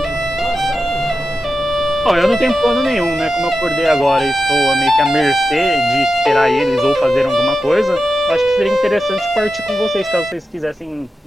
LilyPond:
\new Staff \with { instrumentName = "Violin" } { \time 6/8 \key d \minor \tempo 4. = 58 e''8 f''16 g''16 f''8 e''8 d''4 | c''16 e''16 d''8 e''8 f''8 e''8 f''16 a''16 | g''4 a''16 f''16 g''8 f''4 | \key d \dorian a'8 b'16 d''16 c''8 d''8 c''8 d''8 |
b'8 c''8 d''16 f''16 e''8 d''8 e''8 | }